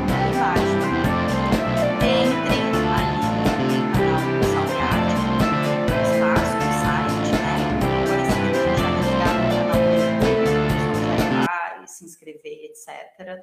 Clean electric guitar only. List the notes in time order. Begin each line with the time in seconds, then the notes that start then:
0.09 C3 E3 C4 D4 G4
0.33 C4 D4 G4
0.57 E3 C4 D4 G4
0.81 C4 D4 G4
1.03 F3 A3 D4 A4 C5
1.51 F3 A3 D4 A4 C5
1.74 D4 A4 C5
2.01 A2 E3 A3 C4 E4 B4
2.24 A3 C4 E4 B4
2.49 A3 C4 E4 B4
2.73 D3 A3 D4 F4 A4
3.47 D3 A3 D4 F4 A4
3.70 D4 F4 A4
3.94 C3 E3 C4 D4 G4
4.20 C4 D4 G4
4.44 E3 C4 D4 G4
4.69 C4 D4 G4
4.93 F3 A3 D4 A4 C5
5.41 F3 A3 D4 A4 C5
5.65 D4 A4 C5
5.90 A2 E3 A3 C4 E4 B4
6.12 A3 C4 E4 B4
6.35 A3 C4 E4 B4
6.60 D3 A3 D4 F4 A4
7.32 D3 A3 D4 F4 A4
7.57 D4 F4 A4
7.82 C3 E3 C4 D4 G4
8.06 C4 D4 G4
8.30 E3 C4 D4 G4
8.55 C4 D4 G4
8.79 F3 A3 D4 A4 C5
9.25 F3 A3 D4 A4 C5
9.50 D4 A4 C5
9.72 A2 E3 A3 C4 E4 B4
9.98 A3 C4 E4 B4
10.23 A3 C4 E4 B4
10.46 D3 A3 D4 F4 A4
11.19 D3 A3 D4 F4 A4
11.43 F4 A4